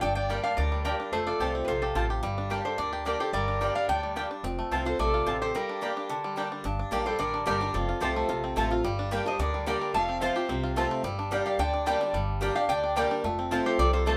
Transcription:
0.01 G1 G2 D4 D5 G5
0.15 D4 D5 G5
0.29 G3 A#3 D4 G4 D5 G5
0.43 D4 D5 F5
0.56 D2 A2 D4 A#4 D5
0.72 G3
0.85 G2 A#3 D4 G4 A#4 D5 G5
1.00 D4
1.12 F1 F2 A3 A4 C5
1.26 F4 A4 D5
1.40 C2 F3 A3 C4 F4 G4 C5 A5
1.55 C4
1.65 A#1 C3 F4 G4 A4 B4 C5
1.82 F4 G4 A4
1.95 A1 F2 C4 F4 C5 A5
2.10 G4
2.23 G1 G2 G3
2.38 D4
2.50 G3 A#3 D4 G4 D5 G5
2.65 D4 A4 C5
2.78 D2 D3 D4 A#4 D5
2.93 G4
3.05 G3 A#3 D4 G4 A#4 D5 G5
3.20 D4 G4 A4 C5
3.33 G1 G2 G3 A#4 D5
3.48 D4
3.61 G3 A#3 D4 G4 D5 G5
3.75 D4 D5 F5
3.88 D2 A2 D4 D5 G5
4.03 G3
4.16 G2 A#3 D4 G4 D5 G5
4.31 D4
4.43 F1 F2 C4
4.59 A3
4.71 C2 F3 A3 C4 F4 C5 A5
4.85 C4 F4 A4 C5
4.99 A#1 C3 A3 A4 D5
5.14 F4
5.26 A1 F2 C4 F4 C5 A5
5.42 G4 A4 C5
5.55 G2 G3 G4 A#4
5.69 D4
5.81 G3 A#3 D4 G4 D5 G5
5.97 D4
6.09 D3 D4
6.24 G3
6.36 G3 A#3 D4 G4 D5 G5
6.52 D4
6.64 G1 G2 D4
6.79 D4
6.91 A#1 G3 A#3 D4 G4 D5 G5
7.05 G3 D4 G4 A4 C5
7.19 A1 D3 D4 A#4 D5
7.34 D4
7.46 G1 G3 A#3 D4 G4 A#4 D5 G5
7.60 D4 G4
7.74 F1 F2 C4 F4 A4
7.89 F4
8.00 C2 F3 A3 C4 F4 G4 A4 C5 A5
8.16 A3
8.29 A#1 C3 F4
8.44 C4
8.56 A1 F3 A3 C4 F4 C5 A5
8.70 C4 F4
8.84 G1 G2 G3
8.99 D4
9.11 G3 A#3 D4 G4 D5 G5
9.26 D4 G4 C5 D#5
9.39 D2 D3 D4 A#4 D5
9.54 G3
9.66 G3 A#3 D4 G4 A#4 D5 G5
9.82 G3
9.94 F1 F2 A3 F5 A5
10.09 C4
10.21 F3 A3 C4 F4 C5 F5 A5
10.36 C4 F4 G4
10.49 C2 C3 C4
10.63 F4
10.76 F3 A3 C4 F4 C5 A5
10.91 C4
11.03 G1 G2 G3
11.19 D4
11.31 G3 A#3 D4 G4 D5 G5
11.46 G4 D5 F5
11.58 D2 D3 D4 D5 G5
11.74 D4
11.86 G3 A#3 D4 G4 D5 G5
12.01 D4 G4
12.13 G1 G2 G3
12.41 G3 A#3 D4 G4 D5 G5
12.55 D4 G4 D5 F5
12.68 D2 D3 D4 D5 G5
12.84 D4
12.96 G3 A#3 D4 G4 D5 G5
13.11 D4
13.24 F1 F2 A3
13.39 C4
13.51 F3 A3 C4 F4 C5 A5
13.66 G4 A4 C5
13.78 C2 C3 C4 A4 D5
13.93 F4 A4 C5
14.06 F2 A3 C4 F4 A4 C5 A5

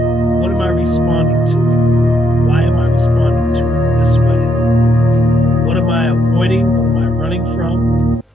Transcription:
Already playing: D#2 A#2 A#3 F4 D#5
2.42 C#5

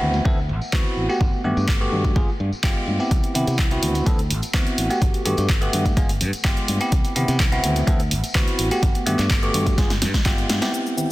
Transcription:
Already playing: B3 C4 E4 F#4
0.01 D2, low conga
0.14 tambourine, high conga
0.25 D2 B3 C4 E4 A4, kick, tambourine
0.38 tambourine
0.49 A1
0.62 muted fingered electric bass stroke, tambourine
0.73 D2 B3 C4 E4 F#4, kick, clap
0.86 tambourine
0.97 A1
1.09 A3 B3 F#4 G4, tambourine
1.21 G1, kick, tambourine
1.33 muted fingered electric bass stroke, tambourine
1.44 G2 A3 B3 F#4 G4, low conga
1.57 G2, tambourine
1.68 G1, kick, clap
1.80 A3 B3 F#4 G4, tambourine
1.92 G2, low conga
2.04 kick, tambourine, high conga
2.15 G1 G#3 B3 F4 G#4, kick, tambourine
2.28 muted fingered electric bass stroke, tambourine
2.40 G2
2.52 muted fingered electric bass stroke, tambourine
2.63 G1 G#3 B3 F4 G4, kick, clap
2.76 tambourine
2.88 G2, high conga
2.99 B3 C4 E4 G4, tambourine
3.11 C2, kick, closed hi-hat
3.23 closed hi-hat, tambourine
3.34 C3 B3 C4 E4 G4, open hi-hat, low conga
3.47 C3, closed hi-hat, tambourine
3.59 C2, kick, clap, closed hi-hat
3.71 B3 C4 E4 F#4, closed hi-hat, tambourine
3.83 D2, open hi-hat, low conga
3.95 closed hi-hat, tambourine, high conga
4.06 D2 B3 C4 E4 A4, kick, closed hi-hat, tambourine
4.19 closed hi-hat, tambourine
4.30 A1, open hi-hat
4.42 muted fingered electric bass stroke, closed hi-hat, tambourine
4.54 D2 B3 C4 E4 F#4, kick, clap, closed hi-hat
4.67 closed hi-hat, tambourine
4.78 A1, open hi-hat
4.90 A3 B3 F#4 G4, closed hi-hat, tambourine
5.02 G1, kick, closed hi-hat
5.14 muted fingered electric bass stroke, closed hi-hat, tambourine
5.25 G2 A3 B3 F#4 G4, open hi-hat, low conga
5.37 G2, closed hi-hat, tambourine
5.49 G1, kick, clap, closed hi-hat
5.61 A3 B3 F#4 G4, closed hi-hat, tambourine
5.73 G2, open hi-hat, low conga
5.85 kick, closed hi-hat, tambourine, high conga
5.97 G1 G#3 B3 F4 G#4, kick, closed hi-hat, tambourine
6.09 open hi-hat, tambourine
6.21 G2, open hi-hat
6.33 muted fingered electric bass stroke, closed hi-hat, tambourine
6.44 G1 G#3 B3 F4 G4, kick, clap, closed hi-hat
6.57 closed hi-hat, tambourine
6.68 G2, open hi-hat, high conga
6.80 B3 C4 E4 G4, closed hi-hat, tambourine
6.92 C2, kick, closed hi-hat, tambourine
7.05 closed hi-hat, tambourine
7.15 C3 B3 C4 E4 G4, open hi-hat, low conga
7.28 C3, closed hi-hat, tambourine
7.40 C2, kick, clap, closed hi-hat
7.52 B3 C4 E4 F#4, closed hi-hat, tambourine
7.64 D2, open hi-hat, low conga
7.76 closed hi-hat, tambourine, high conga
7.87 D2 B3 C4 E4 A4, kick, closed hi-hat
7.99 closed hi-hat, tambourine
8.11 A1, open hi-hat
8.24 muted fingered electric bass stroke, closed hi-hat, tambourine
8.35 D2 B3 C4 E4 F#4, kick, clap, closed hi-hat
8.48 closed hi-hat, tambourine
8.59 A1, open hi-hat
8.71 A3 B3 F#4 G4, closed hi-hat, tambourine
8.83 G1, kick, closed hi-hat
8.95 muted fingered electric bass stroke, closed hi-hat, tambourine
9.06 G2 A3 B3 F#4 G4, open hi-hat, low conga
9.18 G2, clap, closed hi-hat, tambourine
9.30 G1, kick, clap, closed hi-hat
9.42 A3 B3 F#4 G4, closed hi-hat, tambourine
9.54 G2, open hi-hat, low conga
9.66 kick, closed hi-hat, tambourine, high conga
9.77 G1 G#3 B3 F4 G#4, kick, snare, closed hi-hat, tambourine
9.90 snare, open hi-hat, tambourine
10.02 G2, snare, open hi-hat
10.14 muted fingered electric bass stroke, kick, snare, closed hi-hat, tambourine
10.25 G1 G#3 B3 F4 G4, kick, snare, clap, closed hi-hat
10.38 closed hi-hat, tambourine
10.49 G2, snare, open hi-hat, high conga
10.61 B3 C4 E4 G4, snare, closed hi-hat, tambourine
10.73 tambourine, shaker
10.85 tambourine, shaker
10.97 B3 C4 E4 G4, low conga, shaker

